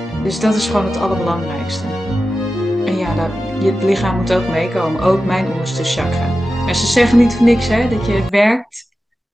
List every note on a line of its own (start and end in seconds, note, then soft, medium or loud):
0.00 0.16 A#2 soft
0.00 0.12 A#3 medium
0.00 0.16 D4 soft
0.00 0.16 F4 soft
0.00 0.13 A#4 soft
0.00 0.46 A#4 soft
0.00 0.14 D5 soft
0.00 0.14 F5 soft
0.13 0.54 D#2 soft
0.13 0.57 D#2 soft
0.13 1.13 D#3 soft
0.13 1.79 A#3 medium
0.31 0.61 D#4 soft
0.38 0.85 A#4 soft
0.38 0.85 D#5 soft
0.38 0.85 G5 soft
0.47 1.41 A#4 soft
0.63 1.05 D#2 soft
0.63 0.93 D#4 soft
0.79 1.13 G4 soft
0.87 1.10 A#4 soft
0.87 1.10 D#5 soft
0.87 1.10 G5 soft
0.94 1.12 D#4 soft
1.10 1.51 F#1 soft
1.10 1.53 F#2 soft
1.10 2.09 F#2 soft
1.10 1.34 A#4 soft
1.10 1.34 C#5 soft
1.10 1.32 F#5 soft
1.27 1.57 C#4 soft
1.33 1.83 A#4 soft
1.33 1.82 C#5 soft
1.33 1.81 F#5 soft
1.43 2.09 A#4 soft
1.59 2.01 F#2 soft
1.59 1.90 C#4 soft
1.75 2.09 F#4 soft
1.83 2.07 A#4 soft
1.83 2.06 C#5 soft
1.83 2.07 F#5 soft
1.91 2.09 C#4 soft
2.07 2.47 G#1 soft
2.07 3.03 G#2 soft
2.07 2.49 G#2 soft
2.07 2.51 C4 medium
2.23 2.53 C4 soft
2.30 2.78 G#4 soft
2.30 2.78 C5 soft
2.30 2.78 D#5 soft
2.40 4.02 G#4 soft
2.55 2.97 G#2 medium
2.55 2.87 C4 soft
2.55 2.90 F4 medium
2.72 3.05 D#4 soft
2.79 3.03 G#4 soft
2.79 3.02 C5 soft
2.79 3.02 D#5 soft
2.88 3.20 C4 soft
2.88 3.03 D#4 medium
3.01 3.43 G#1 medium
3.01 3.45 G#2 medium
3.01 4.02 G#2 soft
3.01 3.51 D4 medium
3.01 3.26 F4 soft
3.01 3.26 C5 soft
3.01 3.25 F5 soft
3.21 3.52 C4 soft
3.26 3.74 F4 soft
3.26 3.74 C5 soft
3.26 3.74 F5 soft
3.37 3.67 F4 soft
3.50 3.94 G#2 medium
3.50 3.98 C4 medium
3.50 3.84 C4 soft
3.69 4.65 F4 soft
3.76 3.99 F4 soft
3.76 3.99 C5 soft
3.76 3.99 F5 soft
3.85 4.02 C4 soft
3.98 4.41 A#1 medium
3.98 4.42 A#2 medium
3.98 5.01 A#2 medium
3.98 4.95 A#3 medium
4.17 4.48 D4 soft
4.23 4.72 A#4 soft
4.23 4.72 D5 soft
4.23 4.72 F5 soft
4.33 5.31 A#4 soft
4.49 4.92 A#2 soft
4.49 4.81 D4 soft
4.66 5.00 F4 soft
4.73 4.96 A#4 soft
4.73 4.98 D5 soft
4.73 4.98 F5 soft
4.83 5.00 D4 soft
4.97 5.40 C2 soft
4.97 5.42 C3 soft
4.97 6.01 C3 soft
4.97 5.48 G3 soft
4.97 5.21 A#4 soft
4.97 5.22 C5 soft
4.97 5.23 E5 soft
5.16 5.48 C4 soft
5.23 5.72 A#4 soft
5.23 5.43 C5 soft
5.23 5.73 E5 soft
5.33 6.01 A#4 soft
5.48 5.93 C3 soft
5.48 5.82 C4 soft
5.48 5.56 A#4 soft
5.66 6.01 E4 soft
5.74 5.98 A#4 soft
5.74 5.98 C5 soft
5.74 5.98 E5 soft
5.83 6.31 C4 soft
5.99 6.42 F1 soft
5.99 6.96 F2 soft
5.99 6.69 F2 soft
5.99 6.42 F2 soft
5.99 6.22 F3 soft
5.99 6.22 C4 soft
5.99 6.22 G#4 soft
5.99 6.22 C5 soft
5.99 6.44 F5 medium
6.16 7.13 C3 soft
6.24 6.48 G#3 soft
6.24 6.48 F4 soft
6.24 6.48 G#4 soft
6.32 7.28 C4 soft
6.48 6.91 F1 soft
6.48 6.91 F2 soft
6.48 6.73 F3 soft
6.48 6.73 C4 soft
6.48 6.80 F4 soft
6.48 6.71 G#4 soft
6.48 6.73 C5 soft
6.48 6.97 A#5 medium
6.65 7.61 G#4 soft
6.72 6.97 G#3 soft
6.72 6.97 F4 soft
6.72 6.96 G#4 soft
6.82 7.44 F4 soft
6.96 7.39 F1 soft
6.96 7.39 F2 soft
6.96 7.96 F2 soft
6.96 7.19 F3 soft
6.96 7.19 C4 soft
6.96 7.20 G#4 soft
6.96 7.20 C5 soft
6.96 7.45 G#5 soft
7.14 7.96 C3 soft
7.21 7.45 G#3 soft
7.21 7.45 F4 soft
7.21 7.45 G#4 soft
7.29 7.96 C4 soft
7.44 7.88 F1 soft
7.44 7.88 F2 soft
7.44 7.69 F3 soft
7.44 7.70 C4 soft
7.44 7.77 F4 soft
7.44 7.68 G#4 soft
7.44 7.70 C5 soft
7.44 7.69 G5 medium
7.62 7.96 G#4 soft
7.68 7.94 G#3 soft
7.68 7.94 F4 soft
7.68 7.94 G#4 soft
7.68 7.73 F5 medium
7.78 8.29 F4 soft
7.82 7.94 D#5 soft
7.93 8.29 A#1 soft
7.93 8.29 A#2 soft
7.93 8.16 F3 soft
7.93 8.16 C#4 soft
7.93 8.16 A#4 soft
7.93 8.29 C#5 medium
8.11 8.29 F3 soft
8.18 8.29 A#3 soft
8.18 8.29 F4 soft
8.18 8.29 C#5 soft